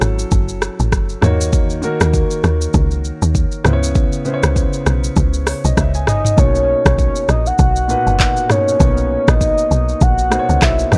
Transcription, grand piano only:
0.00 1.24 F#3 medium
0.00 1.25 C#4 medium
0.00 1.24 E4 medium
0.00 1.24 A4 loud
1.21 1.76 D#3 medium
1.21 1.77 A#3 medium
1.21 1.77 F#4 medium
1.21 1.78 C#5 loud
1.82 2.91 D#3 medium
1.82 2.92 A#3 medium
1.82 2.92 F#4 medium
1.82 2.92 A#4 medium
3.64 4.19 C#3 medium
3.64 4.19 B3 medium
3.64 4.20 E4 medium
3.64 3.73 C5 medium
3.73 4.23 C#5 loud
4.25 5.34 C#3 medium
4.25 5.34 B3 medium
4.25 5.35 E4 medium
4.25 4.34 C5 medium
4.34 5.38 C#5 medium
5.47 5.63 C#5 medium
5.65 5.76 D#5 medium
5.77 5.94 E5 medium
5.95 6.06 G#5 medium
6.08 6.36 G#5 medium
6.37 7.46 B2 medium
6.37 7.46 A#3 medium
6.37 7.47 D#4 medium
6.37 7.47 C#5 medium
7.88 8.43 A#2 medium
7.88 8.43 B2 medium
7.88 8.44 D#4 medium
7.88 8.44 B4 medium
8.49 8.76 B2 medium
8.49 8.77 A#3 medium
8.49 8.77 D#4 medium
8.49 8.78 C#5 medium
8.79 9.89 A#3 medium
8.79 9.88 B3 medium
8.79 9.89 D#4 medium
8.79 9.89 C#5 medium
10.30 10.85 B2 medium
10.30 10.86 A#3 medium
10.30 10.86 D#4 medium
10.30 10.40 C5 medium
10.39 10.90 C#5 medium
10.91 10.98 E3 medium
10.91 10.98 B3 medium
10.91 10.98 F#4 medium
10.91 10.98 G4 medium

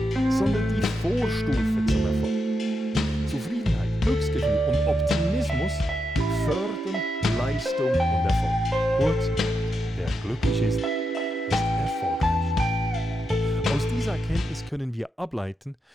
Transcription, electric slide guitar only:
0.00 0.12 G4 medium
0.16 0.48 C4 medium
0.53 0.84 A3 medium
1.22 1.54 A3 medium
1.57 3.65 A3 medium
4.07 4.39 A4 medium
4.43 5.44 D5 medium
5.50 5.82 E5 medium
5.89 6.54 E5 medium
6.94 7.60 E5 medium
7.66 7.97 C5 medium
8.00 8.67 G5 medium
8.72 9.04 C5 loud
9.07 10.43 A4 medium
10.84 11.16 E5 medium
11.17 11.51 E5 medium
11.53 12.21 G5 medium
12.23 12.57 A5 medium
12.60 12.96 G5 medium
12.96 13.29 E5 medium
13.30 14.68 A4 medium

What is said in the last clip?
sondern die Vorstufe zum Erfolg. Zufriedenheit, Glücksgefühl und Optimismus fördern Leistung und Erfolg. Kurz, wer glücklich ist, ist erfolgreich. Aus dieser Erkenntnis können wir ableiten,